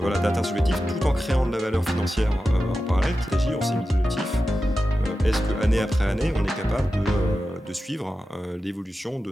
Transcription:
Already playing: tine electric piano G#3 F4 G4 C5, synth pluck G5
0.01 analog synth bass E2, synth arpeggio sound G#4
0.15 analog synth bass F2, synth arpeggio sound G#4, synth pluck F5, closed hi-hat
0.29 synth arpeggio sound G4
0.44 tine electric piano G#3 F4 G4 D#5, synth arpeggio sound F4, synth pluck F5, closed hi-hat
0.58 analog synth bass D#2, tine electric piano G#3 F4 G4 C5, kick
0.72 analog synth bass F2, synth arpeggio sound G#3, synth pluck D#5, snare, clap, closed hi-hat
0.87 synth arpeggio sound G#4
1.01 analog synth bass F2, synth arpeggio sound G4, synth pluck C#5, kick, closed hi-hat
1.16 synth arpeggio sound F4
1.30 analog synth bass F3, synth arpeggio sound C4, synth pluck C5, kick, closed hi-hat
1.45 synth arpeggio sound G#3
1.59 synth arpeggio sound G#4, closed hi-hat
1.74 analog synth bass F2, synth arpeggio sound G4
1.87 analog synth bass F2, synth arpeggio sound F4, snare, clap, closed hi-hat
2.03 synth arpeggio sound C4
2.17 analog synth bass A1, synth arpeggio sound G#3, closed hi-hat
2.31 synth arpeggio sound G#4
2.46 analog synth bass A#1, tine electric piano A#3 C#4 F4 C#5, synth arpeggio sound F5, kick, closed hi-hat
2.60 synth arpeggio sound F4
2.75 synth arpeggio sound C#4, closed hi-hat
2.89 analog synth bass C2, kick
3.03 analog synth bass A#1, synth arpeggio sound F3, snare, clap, closed hi-hat
3.18 synth arpeggio sound F5
3.32 analog synth bass A#1, tine electric piano A#3 C#4 F4 C#5, synth arpeggio sound F4, synth pluck D#5, kick, closed hi-hat
3.47 synth arpeggio sound C#4, synth pluck C#5
3.61 analog synth bass A#2, synth arpeggio sound A#3, synth pluck F5, closed hi-hat
3.76 synth arpeggio sound F3
3.90 synth arpeggio sound F5, kick, closed hi-hat
4.04 analog synth bass A#1, tine electric piano A#3 C#4 F4 C#5, synth arpeggio sound F4, synth pluck D#5
4.18 synth arpeggio sound C#4, snare, clap, closed hi-hat
4.33 analog synth bass A#1, synth arpeggio sound A#3
4.47 analog synth bass G#1, synth arpeggio sound D#3, tine electric piano G#3 C4 D#4 C5, closed hi-hat
4.62 analog synth bass G1, synth arpeggio sound D#5
4.76 analog synth bass G#1, synth arpeggio sound D#5, synth pluck D#5, closed hi-hat
4.91 synth arpeggio sound D#4
5.05 tine electric piano G#3 C4 D#4 C5, synth arpeggio sound C4, closed hi-hat
5.20 analog synth bass F1, tine electric piano G#3 C4 D#4 C5, kick, closed hi-hat
5.34 analog synth bass G#1, synth arpeggio sound D#3, synth pluck C5, snare, clap, closed hi-hat
5.49 synth arpeggio sound D#5
5.63 analog synth bass G#1, synth arpeggio sound D#4, kick, closed hi-hat
5.78 synth arpeggio sound C4, synth pluck C5
5.92 synth arpeggio sound G#3, kick, closed hi-hat
6.06 analog synth bass A#1, synth arpeggio sound D#3
6.21 analog synth bass G#1, synth arpeggio sound D#5, closed hi-hat
6.35 analog synth bass G#1, synth arpeggio sound D#4
6.49 synth arpeggio sound C4, tine electric piano D#5, snare, clap, closed hi-hat
6.64 analog synth bass A#1, synth arpeggio sound G#3
6.78 analog synth bass F#1, synth arpeggio sound D#3, closed hi-hat
6.93 analog synth bass G1, synth arpeggio sound D#5
7.07 analog synth bass G#1, synth arpeggio sound D#3 G#3 C4 D#4, tine electric piano G#3 D#4 C5, synth pluck C5, snare, clap, floor tom

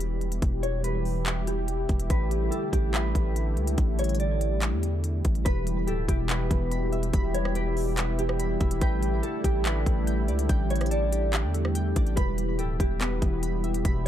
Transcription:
Already playing: 808-style bass E1, analog synth pad B2 E3 G3 E4 G4, clean electric guitar B4
0.00 closed hi-hat
0.21 closed hi-hat
0.32 closed hi-hat
0.42 808-style bass E1, kick, closed hi-hat
0.63 clean electric guitar C#5, closed hi-hat
0.84 clean electric guitar B4, closed hi-hat
1.05 open hi-hat
1.26 clap, closed hi-hat
1.47 clean electric guitar G4, closed hi-hat
1.68 closed hi-hat
1.89 808-style bass E1, kick, closed hi-hat
2.00 closed hi-hat
2.10 808-style bass A1, analog synth pad D3 G3 A3, clean electric guitar B4, kick, closed hi-hat
2.31 closed hi-hat
2.51 clean electric guitar A4, closed hi-hat
2.73 808-style bass A1, clean electric guitar G4, kick, closed hi-hat
2.94 clean electric guitar B4, clap, closed hi-hat
3.15 808-style bass A1, kick, closed hi-hat
3.36 closed hi-hat
3.57 808-style bass C#2, closed hi-hat
3.67 closed hi-hat
3.78 808-style bass A1, kick, closed hi-hat
3.99 clean electric guitar C#5, closed hi-hat
4.04 closed hi-hat
4.09 closed hi-hat
4.15 closed hi-hat
4.20 clean electric guitar D5, closed hi-hat
4.41 closed hi-hat
4.62 clap, closed hi-hat
4.72 808-style bass E2
4.83 closed hi-hat
5.04 closed hi-hat
5.25 808-style bass A1, kick, closed hi-hat
5.35 closed hi-hat
5.45 808-style bass E1, analog synth pad B2 E3 G3 E4 G4, clean electric guitar B4, synth keys B5, kick, closed hi-hat
5.67 closed hi-hat
5.87 808-style bass D1, synth keys G4, clean electric guitar A4, closed hi-hat
6.08 808-style bass E1, synth keys E4, clean electric guitar G4, kick, closed hi-hat
6.29 synth keys B3, clean electric guitar B4, clap, closed hi-hat
6.51 808-style bass E1, synth keys E3, kick, closed hi-hat
6.71 synth keys B5, closed hi-hat
6.92 synth keys E5, closed hi-hat
7.03 closed hi-hat
7.13 808-style bass E1, synth keys B5, kick, closed hi-hat
7.34 clean electric guitar C#5, closed hi-hat
7.45 cross-stick
7.55 synth keys G4, clean electric guitar B4, closed hi-hat
7.77 synth keys E4, open hi-hat
7.97 synth keys B3, clap, closed hi-hat
8.18 synth keys E3, clean electric guitar G4, closed hi-hat
8.29 cross-stick
8.39 synth keys B5, closed hi-hat
8.60 808-style bass E1, synth keys E5, kick, closed hi-hat
8.71 closed hi-hat
8.81 808-style bass A1, analog synth pad D3 A3 G4, clean electric guitar B4, synth keys G5, kick, closed hi-hat
9.03 closed hi-hat
9.23 clean electric guitar A4, synth keys A4, closed hi-hat
9.44 808-style bass A1, clean electric guitar G4, synth keys G4, kick, closed hi-hat
9.65 synth keys D4, clean electric guitar B4, clap, closed hi-hat
9.86 808-style bass A1, synth keys A3, kick, closed hi-hat
10.07 synth keys G5, closed hi-hat
10.28 808-style bass C#2, synth keys D5, closed hi-hat
10.39 closed hi-hat
10.49 808-style bass A1, synth keys G5, kick, closed hi-hat
10.70 clean electric guitar C#5, closed hi-hat
10.76 closed hi-hat
10.81 cross-stick, closed hi-hat
10.86 closed hi-hat
10.91 synth keys A4, clean electric guitar D5, closed hi-hat
11.12 synth keys G4, closed hi-hat
11.33 synth keys D4, clap, closed hi-hat
11.44 808-style bass E2
11.54 synth keys A3, closed hi-hat
11.65 cross-stick
11.75 synth keys G5, closed hi-hat
11.96 808-style bass A1, synth keys D5, kick, closed hi-hat
12.07 closed hi-hat
12.16 808-style bass E1, analog synth pad B2 E3 E4, clean electric guitar B4, synth keys B5, kick, closed hi-hat
12.38 closed hi-hat
12.59 808-style bass D1, synth keys G4, clean electric guitar A4, closed hi-hat
12.80 808-style bass E1, synth keys E4, clean electric guitar G4, kick, closed hi-hat
13.00 synth keys B3, clean electric guitar B4, clap, closed hi-hat
13.22 808-style bass E1, synth keys E3, kick, closed hi-hat
13.43 synth keys B5, closed hi-hat
13.64 synth keys E5, closed hi-hat
13.74 closed hi-hat
13.85 808-style bass E1, synth keys B5, kick, closed hi-hat

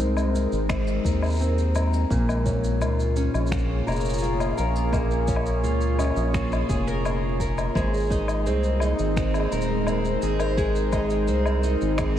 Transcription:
Already playing: ambient pad G#3 D#4 A#4 C5, twelve-string acoustic guitar G#3 D#4 A#4
0.00 analog synth bass C2, twelve-string acoustic guitar C4
0.17 low woodblock, shaker
0.34 twelve-string acoustic guitar D#4, shaker
0.52 analog synth bass G#1, shaker
0.69 twelve-string acoustic guitar C4, finger snap, kick, low woodblock, shaker
0.87 shaker
1.04 analog synth bass D#2, twelve-string acoustic guitar A#4, kick, shaker
1.22 low woodblock, shaker
1.26 shaker
1.28 shaker
1.30 shaker
1.32 shaker
1.35 shaker
1.36 shaker
1.39 twelve-string acoustic guitar C4, shaker
1.41 shaker
1.58 shaker
1.75 twelve-string acoustic guitar A#4, low woodblock, shaker
1.93 shaker
2.10 analog synth bass A#1, twelve-string acoustic guitar A#2, ambient pad A#3, kick, shaker
2.29 low woodblock, shaker
2.45 twelve-string acoustic guitar C#4, ambient pad F4 C#5, kick, shaker
2.64 shaker
2.81 analog synth bass C#2, twelve-string acoustic guitar F4, low woodblock, shaker
2.90 ambient pad G#4
3.00 shaker
3.16 twelve-string acoustic guitar C#4, shaker
3.34 analog synth bass A#1, low woodblock, shaker
3.47 shaker
3.51 twelve-string acoustic guitar F4, finger snap, kick
3.58 shaker
3.87 analog synth bass F1, twelve-string acoustic guitar A#4, low woodblock, shaker
3.91 shaker
3.96 shaker
4.00 shaker
4.05 shaker
4.09 shaker
4.14 shaker
4.18 shaker
4.22 twelve-string acoustic guitar F4, shaker
4.40 low woodblock, shaker
4.45 low woodblock
4.49 low woodblock
4.53 low woodblock
4.57 analog synth bass A#1, twelve-string acoustic guitar A#4, low woodblock, shaker
4.62 low woodblock
4.67 low woodblock
4.71 low woodblock
4.76 shaker
4.93 twelve-string acoustic guitar A#2, kick, low woodblock, shaker
5.11 shaker
5.28 twelve-string acoustic guitar C#4, kick, shaker
5.36 low woodblock
5.46 shaker
5.64 analog synth bass C#2, twelve-string acoustic guitar F4, shaker
5.81 shaker
5.99 twelve-string acoustic guitar C#4, low woodblock, shaker
6.04 low woodblock
6.10 low woodblock
6.16 analog synth bass A#1, low woodblock, shaker
6.22 low woodblock
6.28 low woodblock
6.34 twelve-string acoustic guitar F4, finger snap, kick, shaker
6.52 low woodblock, shaker
6.69 analog synth bass F1, twelve-string acoustic guitar G#4, kick, shaker
6.87 twelve-string acoustic guitar A#4, shaker
7.05 twelve-string acoustic guitar F4, low woodblock, shaker
7.40 twelve-string acoustic guitar A#4, kick, shaker
7.58 low woodblock, shaker
7.75 analog synth bass G#1, ambient pad G#3, twelve-string acoustic guitar G#3, celesta C5, kick, low woodblock, shaker
7.83 ambient pad D#4
7.94 celesta G#4, shaker
7.97 ambient pad A#4, shaker
8.00 shaker
8.03 shaker
8.06 shaker
8.09 twelve-string acoustic guitar D#4, kick, shaker
8.11 shaker
8.28 low woodblock, shaker
8.46 analog synth bass C2, twelve-string acoustic guitar C4, celesta G#4, shaker
8.56 ambient pad C5
8.64 celesta C5, shaker
8.80 twelve-string acoustic guitar D#4, celesta G#4, low woodblock, shaker
8.99 analog synth bass G#1, shaker
9.16 twelve-string acoustic guitar C4, finger snap, kick, shaker
9.34 celesta G#4, low woodblock, shaker
9.40 low woodblock
9.46 low woodblock
9.52 analog synth bass D#1, twelve-string acoustic guitar A#4, celesta C5, shaker
9.61 shaker
9.70 celesta G#4
9.87 twelve-string acoustic guitar C4, low woodblock, shaker
10.05 shaker
10.22 analog synth bass G#1, twelve-string acoustic guitar G#4, celesta G#4, shaker
10.40 twelve-string acoustic guitar A#4, celesta C5, low woodblock, shaker
10.57 twelve-string acoustic guitar G#3, celesta G#4, kick, shaker
10.76 shaker
10.92 twelve-string acoustic guitar D#4, kick, low woodblock, shaker
11.10 celesta G#4, shaker
11.28 analog synth bass C2, twelve-string acoustic guitar C4, celesta C5, shaker
11.45 celesta G#4, low woodblock, shaker
11.63 twelve-string acoustic guitar D#4, shaker
11.81 analog synth bass G#1, shaker
11.98 twelve-string acoustic guitar C4, celesta G#4, finger snap, kick, low woodblock, shaker

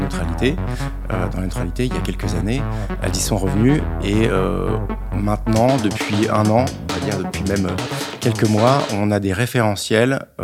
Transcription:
Already playing: sub bass F#1
0.00 acid bass C#3
0.13 acid bass F#3
0.23 acid bass E2
0.45 acid bass F#2
0.57 acid bass F#2
0.67 acid bass B2
0.80 acid bass C#3
1.11 acid bass A2
1.24 acid bass F#2
1.56 acid bass B2
1.91 acid bass F#3
2.00 acid bass F#2
2.23 acid bass G#2
2.35 acid bass A2
2.58 acid bass A2
2.80 acid bass F#2
2.89 acid bass F#3
3.02 acid bass F#2
3.12 acid bass F#1
3.24 acid bass F#2
3.47 acid bass C#3
3.56 acid bass C#3
3.69 acid bass F#3
3.78 acid bass E2
4.01 acid bass F#2
4.13 acid bass F#2
4.23 acid bass B2
4.35 acid bass C#3
4.67 acid bass A2
4.80 acid bass F#2
4.89 acid bass A3
5.12 acid bass F#2
5.46 acid bass A3
5.56 sub bass F#1, acid bass F#2, kick, closed hi-hat
5.69 snare
5.78 acid bass G#2, closed hi-hat
5.91 acid bass A2, closed hi-hat
6.01 snare, closed hi-hat
6.13 acid bass A2, snare
6.23 sub bass E1, closed hi-hat
6.35 acid bass F#2, kick
6.45 acid bass F#3, closed hi-hat
6.58 acid bass F#2
6.67 acid bass F#1, sub bass F#1, kick, closed hi-hat
6.80 acid bass F#2
6.89 snare, closed hi-hat
7.02 acid bass C#3, closed hi-hat
7.11 acid bass C#3, closed hi-hat
7.24 acid bass F#3
7.34 acid bass E2, kick, closed hi-hat
7.46 closed hi-hat
7.56 acid bass F#2, closed hi-hat
7.69 acid bass F#2, kick
7.78 acid bass B2, snare, closed hi-hat
7.91 acid bass C#3, snare
8.00 sub bass E1, snare, closed hi-hat
8.13 kick
8.22 sub bass E1, acid bass A2, closed hi-hat
8.35 acid bass F#2, closed hi-hat
8.45 open hi-hat
8.57 snare
8.67 acid bass B2, snare, closed hi-hat
8.80 snare
8.89 closed hi-hat

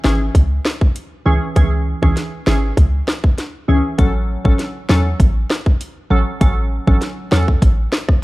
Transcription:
0.04 808-style bass G#1, synth pluck E3 C#4 G#4, cross-stick, snare
0.35 808-style bass C#2, kick, closed hi-hat
0.65 cross-stick, snare
0.81 kick
0.96 closed hi-hat
1.26 808-style bass C#2, synth pluck E3 C#4 G#4
1.56 808-style bass C#2, synth pluck E3 C#4 G#4, kick, closed hi-hat
2.02 808-style bass C#2, synth pluck E3 C#4 G#4, kick
2.17 snare, closed hi-hat
2.47 808-style bass G#1, synth pluck E3 C#4 G#4, cross-stick, snare
2.77 808-style bass C#2, kick, closed hi-hat
3.08 cross-stick, snare
3.24 kick
3.38 snare, closed hi-hat
3.68 808-style bass C#2, synth pluck E3 C#4 G#4
3.98 808-style bass A1, synth pluck F#3 C#4 A4, kick, closed hi-hat
4.45 808-style bass A1, synth pluck F#3 C#4 A4, kick
4.59 snare, closed hi-hat
4.89 808-style bass E2, synth pluck F#3 C#4 A4, cross-stick, snare
5.20 808-style bass A1, kick, closed hi-hat
5.50 cross-stick, snare
5.66 kick
5.81 closed hi-hat
6.10 808-style bass A1, synth pluck F#3 C#4 A4
6.41 808-style bass A1, synth pluck F#3 C#4 A4, kick, closed hi-hat
6.87 808-style bass A1, synth pluck F#3 C#4 A4, kick
7.01 snare, closed hi-hat
7.31 808-style bass E2, synth pluck F#3 C#4 A4, cross-stick, snare
7.48 kick
7.62 808-style bass A1, kick, closed hi-hat
7.92 cross-stick, snare
8.09 kick, cross-stick

